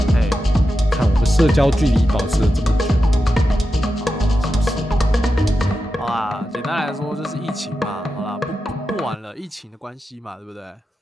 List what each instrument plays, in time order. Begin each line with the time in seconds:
Already playing: ambient pad B3 G#4 D#5 F#5, synth texture D#5
0.08 kick, shekere
0.22 synth arpeggio sound D#3, shekere
0.32 synth arpeggio sound G#3, cross-stick, closed hi-hat, percussion blips
0.45 analog synth bass G#1, shekere
0.55 synth arpeggio sound D#3, kick, percussion blips, shekere
0.69 synth arpeggio sound G#3, shekere
0.79 analog synth bass G#1, closed hi-hat
0.92 synth arpeggio sound D#3, cross-stick, closed hi-hat, percussion blips, shekere
1.01 synth arpeggio sound G#3, kick, shekere
1.16 analog synth bass F#1, percussion blips, shekere
1.26 analog synth bass G#1, synth arpeggio sound D#3, closed hi-hat
1.39 analog synth bass B1, synth arpeggio sound G#3, cross-stick, closed hi-hat, shekere
1.49 analog synth bass G#2, kick, cross-stick, percussion blips, shekere
1.62 synth arpeggio sound D#3, shekere
1.72 analog synth bass B1, synth arpeggio sound G#3, closed hi-hat, percussion blips
1.86 analog synth bass G#1, shekere
1.96 synth arpeggio sound D#3, kick, shekere
2.09 synth arpeggio sound G#3, percussion blips, shekere
2.19 cross-stick, closed hi-hat
2.33 analog synth bass G#1, synth arpeggio sound D#3, percussion blips, shekere
2.43 synth arpeggio sound G#3, kick, shekere
2.57 shekere
2.66 analog synth bass G#1, synth arpeggio sound D#3, closed hi-hat, percussion blips
2.80 synth arpeggio sound G#3, cross-stick, closed hi-hat, shekere
2.89 kick, percussion blips, shekere
3.03 analog synth bass G#1, synth arpeggio sound D#3, percussion blips, shekere
3.13 analog synth bass B1, synth arpeggio sound G#3, closed hi-hat
3.26 analog synth bass A#1, closed hi-hat, percussion blips, shekere
3.36 synth arpeggio sound D#3, kick, cross-stick, shekere
3.50 analog synth bass D#1, synth arpeggio sound G#3, percussion blips, shekere
3.60 closed hi-hat
3.73 analog synth bass B1, synth arpeggio sound D#3, shekere
3.83 synth arpeggio sound G#3, percussion blips, shekere
3.97 shekere
4.07 synth arpeggio sound D#3, cross-stick, closed hi-hat, percussion blips
4.20 analog synth bass G#1, synth arpeggio sound G#3, shekere
4.30 shekere
4.44 synth arpeggio sound D#3, percussion blips, shekere
4.54 analog synth bass G#1, synth arpeggio sound G#3, closed hi-hat
4.67 cross-stick, closed hi-hat, percussion blips, shekere
4.77 synth arpeggio sound D#3, shekere
4.91 analog synth bass F#1, synth arpeggio sound G#3, percussion blips, shekere
5.00 analog synth bass G#1, cross-stick, closed hi-hat, percussion blips
5.14 analog synth bass B1, synth arpeggio sound A#3, cross-stick, closed hi-hat, shekere
5.24 synth arpeggio sound B3, cross-stick, percussion blips, shekere
5.37 analog synth bass G#2, synth arpeggio sound D#4, cross-stick, shekere
5.47 analog synth bass F#1, synth arpeggio sound G#3, closed hi-hat
5.61 analog synth bass G#2, synth arpeggio sound G#3, cross-stick, percussion blips, shekere
5.71 synth arpeggio sound G#3, ambient pad B3, synth texture D#5, percussion blips
5.93 synth arpeggio sound D#3, ambient pad G#4, cross-stick
6.08 synth arpeggio sound G#3, percussion blips
6.16 ambient pad D#5
6.31 synth arpeggio sound D#3, percussion blips
6.41 synth arpeggio sound G#3, closed hi-hat
6.55 cross-stick
6.65 synth arpeggio sound D#3, percussion blips
6.78 synth arpeggio sound G#3, percussion blips
6.88 percussion blips
7.02 synth arpeggio sound D#3
7.11 synth arpeggio sound G#3
7.25 percussion blips
7.35 synth arpeggio sound D#3, closed hi-hat
7.48 synth arpeggio sound G#3, percussion blips
7.72 synth arpeggio sound D#3
7.82 synth arpeggio sound G#3, cross-stick, percussion blips
8.05 synth arpeggio sound D#3, percussion blips
8.19 synth arpeggio sound G#3
8.29 closed hi-hat
8.42 synth arpeggio sound D#3, cross-stick, percussion blips
8.52 synth arpeggio sound G#3
8.66 percussion blips
8.75 synth arpeggio sound D#3, closed hi-hat
8.89 synth arpeggio sound G#3, cross-stick
8.99 percussion blips